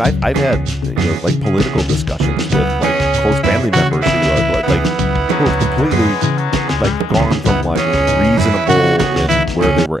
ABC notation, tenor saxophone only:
X:1
M:4/4
L:1/8
Q:"Swing 16ths" 1/4=97
K:C#m
V:1 name="Tenor saxophone"
z8 | B, C2 E F E2 B,- | B,6 z2 | B, C2 E F F E C |]